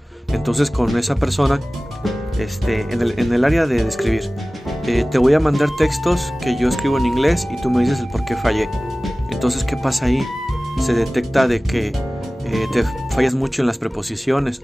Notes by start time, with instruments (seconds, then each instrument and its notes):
0.28 fingered electric bass D2, grand piano D3 C4 F#4 E5, kick, closed hi-hat, muted conga
0.58 closed hi-hat, muted conga
0.74 muted fingered electric bass stroke, kick, closed hi-hat
0.87 snare, high conga
1.16 fingered electric bass F#2, kick, open hi-hat
1.32 closed hi-hat
1.45 fingered electric bass B1, grand piano C5 A5, kick, closed hi-hat
1.61 grand piano D5 B5, closed hi-hat
1.74 grand piano E5 C6, closed hi-hat, muted conga, low conga
1.90 fingered electric bass A1, grand piano F#5 D6, closed hi-hat
2.03 fingered electric bass G#1, grand piano G#3 G4 A#4 C5, snare, high conga
2.19 fingered electric bass A#1
2.33 kick, closed hi-hat, high conga
2.48 fingered electric bass F#1, closed hi-hat
2.62 fingered electric bass G1, grand piano G3 F#4 A4 B4, kick, closed hi-hat, muted conga
2.78 closed hi-hat
2.91 closed hi-hat, muted conga
3.07 snare, closed hi-hat
3.20 snare, high conga
3.36 closed hi-hat
3.49 kick, closed hi-hat, low conga
3.65 closed hi-hat
3.78 grand piano G3 F#4 A4 C#5, kick, closed hi-hat, muted conga
3.86 grand piano D5
3.94 closed hi-hat
4.06 fingered electric bass G1, grand piano E5, kick, closed hi-hat, muted conga
4.23 fingered electric bass G2, closed hi-hat
4.36 grand piano F#5, snare, high conga
4.54 snare
4.65 fingered electric bass D2, grand piano D3 C4 F#4 E5 A5, snare, high conga
4.83 snare
4.94 fingered electric bass D2, grand piano D3 C4 F#4 D#5, kick, closed hi-hat, muted conga
5.02 grand piano E5
5.12 closed hi-hat
5.24 closed hi-hat, muted conga
5.39 muted fingered electric bass stroke, kick, snare, closed hi-hat
5.53 flute C6, snare, high conga
5.68 muted fingered electric bass stroke
5.82 fingered electric bass C2, flute A5, kick, closed hi-hat
5.98 closed hi-hat
6.10 fingered electric bass C2, grand piano D3 C4 F#4 C5, kick, snare, closed hi-hat, muted conga
6.39 grand piano D3 C4 F#4 E5, flute F#5, closed hi-hat, muted conga, low conga
6.56 fingered electric bass A1, closed hi-hat
6.65 grand piano G#3 G4, flute A5
6.69 fingered electric bass G#1, grand piano A#4 C5, flute A#5, snare, high conga
6.85 fingered electric bass G1, closed hi-hat
6.99 fingered electric bass F#1, kick, closed hi-hat, high conga
7.15 closed hi-hat
7.26 fingered electric bass G1, grand piano F#3 G3 A4 B4, flute G5, kick, closed hi-hat, muted conga
7.45 closed hi-hat
7.57 closed hi-hat, muted conga
7.73 fingered electric bass F#1, snare, closed hi-hat
7.86 snare, high conga
8.15 flute G5, kick, closed hi-hat, low conga
8.31 fingered electric bass G1, closed hi-hat
8.44 grand piano G3 F#4 A4 B4, flute A5, kick, snare, closed hi-hat, muted conga
8.61 closed hi-hat
8.73 fingered electric bass B1, grand piano G3 F#4 A4 B4, kick, closed hi-hat, muted conga
8.90 closed hi-hat
9.03 snare, high conga
9.19 fingered electric bass B1, kick
9.31 fingered electric bass C2, grand piano C4 G4 A4 D5, closed hi-hat, high conga
9.39 grand piano E5
9.47 closed hi-hat
9.61 flute G5, kick, closed hi-hat, muted conga
9.77 closed hi-hat
9.90 flute A5, closed hi-hat, muted conga
10.06 muted fingered electric bass stroke, kick, closed hi-hat
10.20 flute B5, snare, high conga
10.35 muted fingered electric bass stroke
10.48 fingered electric bass D2, flute C6, kick, closed hi-hat
10.64 closed hi-hat
10.77 fingered electric bass C2, grand piano C4 G4 A4 E5, kick, closed hi-hat
10.93 closed hi-hat
11.06 grand piano C4 G4 A4 E5, closed hi-hat, muted conga, low conga
11.23 fingered electric bass C2, closed hi-hat
11.36 snare, high conga
11.51 fingered electric bass A1, closed hi-hat
11.65 fingered electric bass C2, kick, closed hi-hat, high conga
11.81 closed hi-hat
11.93 fingered electric bass C#2, grand piano A3 C4 C#4 G4 F5, kick, closed hi-hat, muted conga
12.23 muted fingered electric bass stroke, closed hi-hat, muted conga
12.39 fingered electric bass C2, closed hi-hat
12.52 flute C6, snare, high conga
12.82 flute A5, kick, closed hi-hat, low conga
12.98 fingered electric bass C2, closed hi-hat
13.10 grand piano C#3 A3 C4 G4 F5, flute G5, kick, snare, closed hi-hat